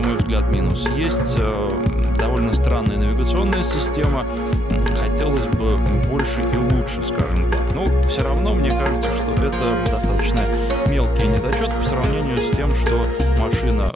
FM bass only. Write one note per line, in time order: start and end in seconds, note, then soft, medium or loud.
0.20 1.76 A#1 loud
1.86 2.43 A#1 medium
2.53 2.74 C2 medium
2.86 4.59 A#1 loud
4.71 5.43 G#1 loud
5.53 7.09 A#1 loud
7.19 7.76 A#1 medium
7.86 8.07 C2 medium
8.19 9.93 A#1 medium
10.04 10.76 G#1 medium
10.86 12.43 A#1 loud
12.53 13.09 A#1 medium
13.20 13.40 C2 medium
13.53 13.89 A#1 loud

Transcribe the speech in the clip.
мой взгляд, минус? Есть э, довольно странная навигационная система, хотелось бы больше и лучше, скажем так. Но все равно мне кажется, что это достаточно мелкий недочет по сравнению с тем, что машина